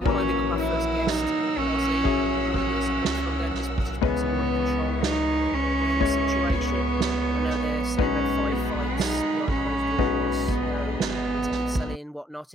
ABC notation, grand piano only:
X:1
M:4/4
L:1/8
Q:1/4=60
K:F#mix
V:1 name="Grand piano"
[E,F,CA]4 [F,CEG]4 | [E,G,CB]4 [G,CEc]4 | [G,DFB]4 [G,DFB]4 |]
V:2 name="Grand piano" clef=bass
A,,3 z4 z | C,3 z4 z | B,,3 z B,,3 z |]